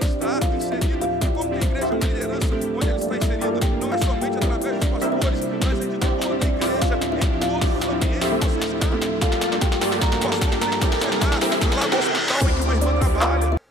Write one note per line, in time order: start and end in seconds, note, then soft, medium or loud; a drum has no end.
0.00 2.78 D2 medium
0.00 2.78 A2 medium
0.00 0.19 F3 medium
0.00 4.37 F3 medium
0.00 0.19 C4 medium
0.00 0.19 C4 loud
0.00 2.78 C4 medium
0.00 0.19 D4 medium
0.00 0.33 D4 medium
0.00 0.19 E4 medium
0.00 0.19 F4 medium
0.00 0.19 G4 medium
0.00 0.20 G4 medium
0.00 2.78 G4 medium
0.00 0.19 D5 loud
0.00 0.33 D5 medium
0.00 2.78 E5 medium
0.00 kick medium
0.00 snare soft
0.00 closed hi-hat medium
0.00 riser medium
0.20 0.49 F3 medium
0.20 0.49 C4 medium
0.20 1.19 C4 medium
0.20 0.49 D4 medium
0.20 1.19 E4 medium
0.20 0.50 E4 medium
0.20 1.19 F4 medium
0.20 1.19 G4 medium
0.20 0.50 A4 medium
0.20 1.19 D5 medium
0.20 closed hi-hat medium
0.41 0.65 F4 medium
0.41 0.65 F5 medium
0.41 kick medium
0.41 snare soft
0.41 closed hi-hat medium
0.51 0.69 F3 medium
0.51 0.69 C4 medium
0.51 0.69 D4 medium
0.51 0.70 E4 medium
0.51 0.70 A4 medium
0.61 closed hi-hat medium
0.71 0.89 F3 medium
0.71 0.89 C4 medium
0.71 0.89 D4 medium
0.71 0.95 E4 medium
0.71 0.90 E4 medium
0.71 0.90 G4 medium
0.71 0.95 E5 medium
0.81 kick medium
0.81 snare medium
0.81 closed hi-hat medium
0.91 1.19 F3 medium
0.91 1.19 C4 medium
0.91 1.19 D4 medium
0.91 1.19 E4 medium
0.91 1.20 G4 loud
1.01 1.17 F4 medium
1.01 1.17 F5 medium
1.01 closed hi-hat medium
1.20 1.27 F3 medium
1.20 1.28 C4 medium
1.20 1.79 C4 loud
1.20 1.28 D4 medium
1.20 1.79 E4 medium
1.20 1.53 E4 medium
1.20 1.28 E4 medium
1.20 1.79 F4 medium
1.20 1.79 G4 medium
1.20 1.28 G4 medium
1.20 1.79 D5 loud
1.20 1.53 E5 medium
1.20 kick medium
1.20 snare soft
1.20 closed hi-hat medium
1.41 closed hi-hat medium
1.51 1.79 F3 medium
1.51 1.79 C4 medium
1.51 1.79 D4 medium
1.51 1.79 E4 medium
1.51 1.80 G4 medium
1.61 1.85 C4 medium
1.61 1.85 C5 medium
1.61 kick medium
1.61 snare medium
1.61 closed hi-hat medium
1.80 2.09 F3 medium
1.80 2.09 C4 medium
1.80 1.99 C4 medium
1.80 2.09 D4 medium
1.80 1.99 E4 medium
1.80 2.10 E4 medium
1.80 1.99 F4 medium
1.80 1.99 G4 medium
1.80 2.10 A4 medium
1.80 1.99 E5 loud
1.80 closed hi-hat medium
1.92 2.15 A3 medium
1.92 2.15 A4 medium
2.01 kick medium
2.01 snare medium
2.01 closed hi-hat medium
2.11 2.29 F3 medium
2.11 2.29 C4 medium
2.11 2.29 D4 medium
2.11 2.30 E4 medium
2.11 2.30 A4 medium
2.21 closed hi-hat medium
2.31 2.49 F3 medium
2.31 2.49 C4 medium
2.31 2.49 D4 medium
2.31 2.50 E4 medium
2.31 2.50 G4 medium
2.41 kick loud
2.41 snare medium
2.41 closed hi-hat medium
2.51 2.79 F3 medium
2.51 2.75 A3 medium
2.51 2.79 C4 medium
2.51 2.79 D4 medium
2.51 2.79 E4 medium
2.51 2.80 G4 loud
2.51 2.75 A4 medium
2.61 closed hi-hat medium
2.80 4.40 G2 medium
2.80 2.87 G3 medium
2.80 2.88 A#3 medium
2.80 4.40 A#3 medium
2.80 3.39 A#3 loud
2.80 2.88 D4 medium
2.80 3.13 D4 medium
2.80 3.39 F4 medium
2.80 2.88 F4 medium
2.80 3.39 G4 medium
2.80 4.40 A4 medium
2.80 3.39 A4 medium
2.80 2.88 A4 medium
2.80 3.39 D5 loud
2.80 3.13 D5 medium
2.80 kick medium
2.80 snare medium
2.80 closed hi-hat medium
3.01 closed hi-hat medium
3.11 3.39 G3 medium
3.11 3.39 A#3 medium
3.11 3.39 D4 medium
3.11 3.39 F4 medium
3.11 3.40 A4 medium
3.21 3.53 E4 medium
3.21 3.53 E5 medium
3.21 kick medium
3.21 snare medium
3.21 closed hi-hat medium
3.40 3.69 G3 medium
3.40 3.69 A#3 medium
3.40 4.39 A#3 medium
3.40 3.69 D4 medium
3.40 4.39 F4 medium
3.40 3.70 F4 medium
3.40 4.39 G4 medium
3.40 4.39 A4 medium
3.40 3.70 A#4 medium
3.40 4.39 D5 medium
3.40 closed hi-hat medium
3.61 3.85 G4 medium
3.61 3.85 G5 medium
3.61 kick loud
3.61 snare medium
3.61 closed hi-hat medium
3.71 3.89 G3 medium
3.71 3.89 A#3 medium
3.71 3.89 D4 medium
3.71 3.90 F4 medium
3.71 3.90 A#4 medium
3.81 closed hi-hat medium
3.91 4.09 G3 medium
3.91 4.09 A#3 medium
3.91 4.09 D4 medium
3.91 4.15 F4 medium
3.91 4.10 F4 medium
3.91 4.10 A4 medium
3.91 4.15 F5 medium
4.01 kick loud
4.01 snare medium
4.01 closed hi-hat medium
4.11 4.39 G3 medium
4.11 4.39 A#3 medium
4.11 4.39 D4 medium
4.11 4.39 F4 medium
4.11 4.40 A4 loud
4.21 4.37 G4 medium
4.21 4.37 G5 medium
4.21 closed hi-hat medium
4.40 6.00 C3 medium
4.40 4.47 G3 medium
4.40 6.00 A#3 medium
4.40 4.48 C4 medium
4.40 4.99 C4 loud
4.40 4.48 D4 medium
4.40 6.00 D4 medium
4.40 4.99 E4 medium
4.40 4.73 E4 medium
4.40 4.48 E4 medium
4.40 4.99 G4 medium
4.40 4.99 A#4 medium
4.40 4.48 A#4 medium
4.40 4.99 D5 loud
4.40 4.73 E5 medium
4.40 9.17 E5 medium
4.40 kick medium
4.40 snare medium
4.40 closed hi-hat medium
4.62 closed hi-hat medium
4.71 4.99 G3 medium
4.71 4.99 C4 medium
4.71 4.99 D4 medium
4.71 4.99 E4 medium
4.71 5.00 A#4 medium
4.81 5.05 D4 medium
4.81 5.05 D5 medium
4.81 kick loud
4.81 snare medium
4.81 closed hi-hat medium
5.00 5.29 G3 medium
5.00 5.29 C4 medium
5.00 5.19 C4 loud
5.00 5.29 D4 medium
5.00 5.19 E4 medium
5.00 5.30 E4 medium
5.00 5.19 G4 medium
5.00 5.19 A#4 medium
5.00 5.30 C5 medium
5.00 5.19 E5 loud
5.00 closed hi-hat medium
5.12 5.35 C4 medium
5.12 5.35 C5 medium
5.21 kick medium
5.21 snare medium
5.21 closed hi-hat medium
5.31 5.49 G3 medium
5.31 5.49 C4 medium
5.31 5.49 D4 medium
5.31 5.50 E4 medium
5.31 5.50 C5 medium
5.42 closed hi-hat medium
5.51 5.59 G3 medium
5.51 5.60 C4 medium
5.51 5.60 D4 medium
5.51 5.60 E4 medium
5.51 5.61 A4 medium
5.61 5.99 G3 medium
5.61 5.99 C4 medium
5.61 5.99 D4 medium
5.61 5.99 E4 medium
5.61 6.00 C5 loud
5.61 kick loud
5.61 snare medium
5.61 closed hi-hat medium
5.72 5.96 G3 medium
5.72 5.95 G4 medium
5.82 closed hi-hat medium
6.00 9.18 D2 medium
6.00 9.18 A2 medium
6.00 6.07 F3 medium
6.00 9.18 F3 medium
6.00 6.08 C4 medium
6.00 9.18 C4 medium
6.00 6.59 C4 loud
6.00 6.33 C4 medium
6.00 6.08 D4 medium
6.00 6.59 E4 medium
6.00 6.08 E4 medium
6.00 6.59 F4 medium
6.00 9.18 G4 medium
6.00 6.59 G4 medium
6.00 6.08 G4 medium
6.00 6.33 C5 loud
6.00 6.59 D5 loud
6.00 kick medium
6.00 snare medium
6.00 closed hi-hat medium
6.21 snare medium
6.21 closed hi-hat medium
6.31 6.59 F3 medium
6.31 6.59 C4 medium
6.31 6.59 D4 medium
6.31 6.59 E4 medium
6.31 6.60 G4 medium
6.41 6.73 D4 medium
6.41 6.74 D5 medium
6.41 kick medium
6.41 snare medium
6.41 closed hi-hat medium
6.60 6.89 F3 medium
6.60 6.89 C4 medium
6.60 7.59 C4 medium
6.60 6.89 D4 medium
6.60 7.59 E4 medium
6.60 6.90 E4 medium
6.60 7.59 F4 medium
6.60 7.59 G4 medium
6.60 6.90 A4 medium
6.60 7.59 D5 medium
6.60 snare medium
6.60 open hi-hat medium
6.81 7.05 F4 medium
6.81 7.05 F5 medium
6.81 kick loud
6.81 snare medium
6.81 closed hi-hat medium
6.91 7.09 F3 medium
6.91 7.09 C4 medium
6.91 7.09 D4 medium
6.91 7.10 E4 medium
6.91 7.10 A4 medium
7.01 snare medium
7.01 closed hi-hat medium
7.11 7.29 F3 medium
7.11 7.29 C4 medium
7.11 7.29 D4 medium
7.11 7.35 E4 medium
7.11 7.30 E4 medium
7.11 7.30 G4 medium
7.11 7.35 E5 medium
7.21 kick loud
7.21 snare medium
7.21 closed hi-hat medium
7.31 7.59 F3 medium
7.31 7.59 C4 medium
7.31 7.59 D4 medium
7.31 7.59 E4 medium
7.31 7.60 G4 loud
7.41 7.57 F4 medium
7.41 7.57 F5 medium
7.41 snare medium
7.41 closed hi-hat medium
7.60 7.67 F3 medium
7.60 7.68 C4 medium
7.60 8.19 C4 loud
7.60 7.68 D4 medium
7.60 8.19 E4 medium
7.60 7.93 E4 medium
7.60 7.68 E4 medium
7.60 8.19 F4 medium
7.60 8.19 G4 medium
7.60 7.68 G4 medium
7.60 8.19 D5 loud
7.60 7.93 E5 loud
7.60 kick loud
7.60 snare medium
7.60 closed hi-hat medium
7.81 snare medium
7.81 closed hi-hat medium
7.91 8.19 F3 medium
7.91 8.19 C4 medium
7.91 8.19 D4 medium
7.91 8.19 E4 medium
7.91 8.20 G4 medium
8.01 8.25 C4 medium
8.01 8.25 C5 medium
8.01 kick medium
8.01 snare medium
8.01 closed hi-hat medium
8.20 8.49 F3 medium
8.20 8.49 C4 medium
8.20 8.39 C4 loud
8.20 8.49 D4 medium
8.20 8.39 E4 medium
8.20 8.50 E4 medium
8.20 8.39 F4 medium
8.20 8.39 G4 loud
8.20 8.50 A4 medium
8.20 8.39 E5 loud
8.20 snare medium
8.20 open hi-hat medium
8.32 8.55 A3 medium
8.32 8.55 A4 medium
8.41 kick loud
8.41 snare medium
8.41 closed hi-hat medium
8.51 8.69 F3 medium
8.51 8.69 C4 medium
8.51 8.69 D4 medium
8.51 8.70 E4 medium
8.51 8.70 A4 medium
8.61 snare medium
8.61 closed hi-hat medium
8.71 8.89 F3 medium
8.71 8.89 C4 medium
8.71 8.89 D4 medium
8.71 8.90 E4 medium
8.71 8.90 G4 medium
8.81 kick loud
8.81 snare medium
8.81 closed hi-hat medium
8.91 9.19 F3 loud
8.91 9.15 A3 medium
8.91 9.19 C4 medium
8.91 9.19 D4 medium
8.91 9.19 E4 medium
8.91 9.20 G4 loud
8.91 9.15 A4 loud
9.02 snare medium
9.02 closed hi-hat medium
9.20 10.80 G2 medium
9.20 10.80 F3 medium
9.20 9.27 G3 medium
9.20 9.28 A#3 medium
9.20 10.80 A#3 medium
9.20 9.79 A#3 loud
9.20 9.28 D4 medium
9.20 9.53 F4 medium
9.20 9.79 F4 medium
9.20 9.28 F4 medium
9.20 9.79 G4 medium
9.20 10.80 A4 medium
9.20 9.79 A4 medium
9.20 9.28 A4 medium
9.20 9.79 D5 loud
9.20 9.53 F5 medium
9.20 kick loud
9.20 snare medium
9.20 closed hi-hat medium
9.32 snare medium
9.41 snare medium
9.41 closed hi-hat medium
9.51 9.79 G3 medium
9.51 9.79 A#3 medium
9.51 9.79 D4 medium
9.51 9.79 F4 medium
9.51 9.80 A4 medium
9.51 snare medium
9.61 9.93 G4 medium
9.61 9.93 G5 loud
9.61 kick loud
9.61 snare medium
9.61 closed hi-hat medium
9.72 snare medium
9.80 10.09 G3 medium
9.80 10.09 A#3 medium
9.80 10.79 A#3 medium
9.80 10.09 D4 medium
9.80 10.79 F4 medium
9.80 10.10 F4 medium
9.80 10.79 G4 medium
9.80 10.79 A4 medium
9.80 10.10 A#4 medium
9.80 10.79 D5 loud
9.80 snare loud
9.80 open hi-hat loud
9.92 snare medium
10.01 10.25 A#4 medium
10.01 10.25 A#5 loud
10.01 kick loud
10.01 snare loud
10.01 closed hi-hat medium
10.11 10.29 G3 medium
10.11 10.29 A#3 medium
10.11 10.29 D4 medium
10.11 10.30 F4 medium
10.11 10.30 A#4 medium
10.11 snare medium
10.21 snare medium
10.21 closed hi-hat medium
10.31 10.49 G3 medium
10.31 10.49 A#3 medium
10.31 10.49 D4 medium
10.31 10.50 F4 medium
10.31 10.55 A4 medium
10.31 10.50 A4 medium
10.31 10.55 A5 medium
10.31 snare medium
10.41 kick loud
10.41 snare loud
10.41 closed hi-hat medium
10.51 10.79 G3 loud
10.51 10.79 A#3 medium
10.51 10.79 D4 medium
10.51 10.79 F4 medium
10.51 10.80 A4 loud
10.51 snare medium
10.61 10.77 A#4 medium
10.61 10.77 A#5 medium
10.61 snare loud
10.61 closed hi-hat medium
10.72 snare medium
10.80 12.00 C3 medium
10.80 10.87 G3 medium
10.80 12.00 A#3 medium
10.80 10.88 C4 medium
10.80 11.39 C4 loud
10.80 10.88 D4 medium
10.80 12.00 D4 medium
10.80 11.39 E4 medium
10.80 12.00 E4 medium
10.80 10.88 E4 medium
10.80 11.39 G4 medium
10.80 11.13 A4 medium
10.80 11.39 A#4 medium
10.80 10.88 A#4 medium
10.80 11.39 D5 loud
10.80 kick loud
10.80 snare medium
10.80 closed hi-hat medium
10.92 snare medium
11.01 snare loud
11.01 closed hi-hat medium
11.11 11.39 G3 medium
11.11 11.39 C4 medium
11.11 11.39 D4 medium
11.11 11.39 E4 medium
11.11 11.40 A#4 medium
11.11 snare medium
11.21 11.45 E4 medium
11.21 11.45 E5 medium
11.21 kick loud
11.21 snare loud
11.21 closed hi-hat medium
11.32 snare medium
11.40 11.69 G3 medium
11.40 11.69 C4 medium
11.40 11.59 C4 loud
11.40 11.69 D4 medium
11.40 11.59 E4 medium
11.40 11.70 E4 medium
11.40 11.59 G4 medium
11.40 11.59 A#4 medium
11.40 11.70 C5 medium
11.40 11.59 E5 loud
11.40 snare loud
11.40 open hi-hat medium
11.52 11.75 E4 medium
11.52 11.75 E5 loud
11.52 snare loud
11.61 kick loud
11.61 snare loud
11.61 closed hi-hat medium
11.61 reverse cymbal medium
11.71 11.89 G3 medium
11.71 11.89 C4 medium
11.71 11.89 D4 medium
11.71 11.90 E4 medium
11.71 11.90 C5 medium
11.71 snare loud
11.81 snare loud
11.81 closed hi-hat medium
11.91 12.00 G3 medium
11.91 12.00 C4 medium
11.91 12.01 C4 medium
11.91 12.00 D4 medium
11.91 12.01 E4 medium
11.91 12.00 E4 medium
11.91 12.01 G4 medium
11.91 12.01 A4 medium
11.91 12.01 A#4 medium
11.91 12.01 G5 loud
11.91 snare loud
12.01 snare medium
12.15 snare medium
12.28 snare loud
12.41 13.00 D2 medium
12.41 12.73 C4 medium
12.41 12.99 C4 loud
12.41 12.99 E4 medium
12.41 12.99 F4 loud
12.41 12.99 G4 medium
12.41 12.73 C5 loud
12.41 12.99 D5 loud
12.41 12.99 D6 loud
12.41 kick loud
12.41 closed hi-hat medium
12.41 crash loud
12.41 downlifter medium
12.61 closed hi-hat medium
12.81 13.13 D4 medium
12.81 13.13 D5 medium
12.81 closed hi-hat medium
13.01 13.57 D2 loud
13.01 13.57 C4 medium
13.01 13.57 E4 medium
13.01 13.57 F4 medium
13.01 13.57 G4 medium
13.01 13.57 D5 medium
13.01 kick loud
13.01 open hi-hat loud
13.21 13.45 F4 medium
13.21 13.45 F5 medium
13.21 clap loud
13.21 closed hi-hat medium
13.41 closed hi-hat medium
13.52 13.57 E4 medium
13.52 13.57 E5 medium